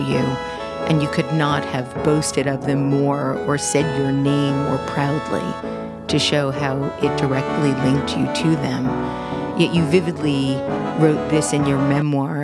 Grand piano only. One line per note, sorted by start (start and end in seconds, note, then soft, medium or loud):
0.10 0.30 B1 medium
0.10 0.30 B2 medium
0.10 0.30 E3 medium
0.10 0.30 G#3 medium
0.10 0.30 B3 medium
0.10 0.31 G#4 medium
0.56 0.77 E2 soft
0.56 0.76 E3 soft
0.56 0.76 A3 soft
0.56 0.77 C#4 soft
0.56 0.77 A4 soft
0.78 1.46 E2 medium
0.78 0.79 E3 medium
0.78 1.46 E3 medium
0.78 1.46 A3 medium
0.78 1.46 C#4 medium
0.82 1.47 A4 medium
1.50 1.69 F#2 medium
1.50 1.69 F#3 medium
1.50 1.69 A3 medium
1.50 1.69 C#4 medium
1.50 1.69 A4 medium
1.95 2.14 C#2 medium
1.95 2.14 C#3 medium
1.95 2.14 F#3 medium
1.95 2.14 A3 medium
1.95 2.15 C#4 medium
1.95 2.15 A4 medium
2.41 2.60 B1 medium
2.41 2.60 B2 medium
2.41 2.60 D3 soft
2.41 2.60 F#3 soft
2.41 2.60 B3 soft
2.41 2.60 F#4 medium
2.62 3.29 F#1 medium
2.62 3.29 F#2 medium
2.62 3.28 D3 medium
2.62 3.29 F#3 medium
2.62 3.29 B3 medium
2.62 3.30 F#4 medium
3.33 3.52 E2 medium
3.33 3.52 E3 medium
3.33 3.52 G#3 medium
3.33 3.52 B3 medium
3.33 3.52 G#4 medium
3.79 3.98 B1 medium
3.79 3.98 B2 medium
3.79 3.98 E3 medium
3.79 3.98 G#3 medium
3.79 3.98 B3 medium
3.79 3.98 G#4 medium
4.25 4.44 A1 soft
4.25 4.44 A2 medium
4.25 4.44 E3 soft
4.25 4.44 A3 soft
4.25 4.44 C#4 soft
4.25 4.44 A4 soft
4.46 5.57 E1 medium
4.46 5.57 E2 medium
4.46 5.57 E3 medium
4.46 5.57 A3 medium
4.46 5.58 C#4 medium
4.46 5.58 A4 medium
5.63 5.83 A1 medium
5.63 5.83 A2 medium
5.63 5.82 E3 medium
5.63 5.82 A3 medium
5.63 5.83 C#4 medium
5.63 5.83 A4 medium
6.08 6.29 F#2 medium
6.08 6.29 F#3 medium
6.08 6.29 A3 medium
6.08 6.29 C#4 medium
6.08 6.29 A4 medium
6.56 6.75 C#2 medium
6.56 6.75 C#3 medium
6.56 6.75 F#3 soft
6.56 6.75 A3 soft
6.56 6.76 C#4 soft
6.56 6.76 A4 medium
7.01 7.21 D2 medium
7.01 7.21 D3 medium
7.01 7.21 F#3 medium
7.01 7.21 A3 medium
7.01 7.21 D4 medium
7.01 7.21 A4 medium
7.47 7.67 A1 medium
7.47 7.67 A2 medium
7.47 7.67 F#3 medium
7.47 7.67 A3 soft
7.47 7.67 D4 soft
7.47 7.67 A4 medium
7.77 7.82 C#2 medium
7.82 7.88 D2 medium
7.87 7.93 D#2 medium
7.92 8.12 E2 medium
7.92 8.13 E3 medium
7.92 8.12 A3 medium
7.92 8.13 B3 medium
7.92 8.13 A4 medium
8.39 8.59 B1 medium
8.39 8.59 B2 medium
8.39 8.59 E3 soft
8.39 8.59 A3 medium
8.39 8.59 B3 medium
8.39 8.59 A4 medium
8.84 9.04 B1 medium
8.84 9.04 B2 medium
8.84 9.04 D3 medium
8.84 9.04 F#3 medium
8.84 9.04 B3 medium
8.84 9.05 F#4 medium
9.30 9.50 F#1 medium
9.30 9.50 F#2 medium
9.30 9.50 D3 medium
9.30 9.50 F#3 soft
9.30 9.50 B3 medium
9.30 9.50 F#4 medium
9.76 9.96 F#2 medium
9.76 9.96 C#3 medium
9.76 9.96 F#3 medium
9.76 9.96 A3 medium
9.76 9.96 F#4 medium
10.21 10.41 C#2 medium
10.21 10.41 C#3 medium
10.21 10.41 F#3 soft
10.21 10.41 A3 soft
10.21 10.41 F#4 medium
10.67 10.87 G#1 medium
10.67 10.87 G#2 medium
10.67 10.87 D3 medium
10.67 10.87 G#3 medium
10.67 10.87 B3 medium
10.67 10.87 G#4 medium
11.13 11.32 D1 medium
11.13 11.32 D2 medium
11.13 11.32 D3 medium
11.13 11.33 G#3 soft
11.13 11.33 B3 soft
11.13 11.32 G#4 medium
11.59 11.79 C#2 medium
11.59 11.78 C#3 medium
11.59 11.78 F#3 medium
11.59 11.79 G#3 medium
11.59 11.79 C#4 medium
11.59 11.79 G#4 medium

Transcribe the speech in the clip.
you, and you could not have boasted of them more or said your name more proudly to show how it directly linked you to them. Yet you vividly wrote this in your memoir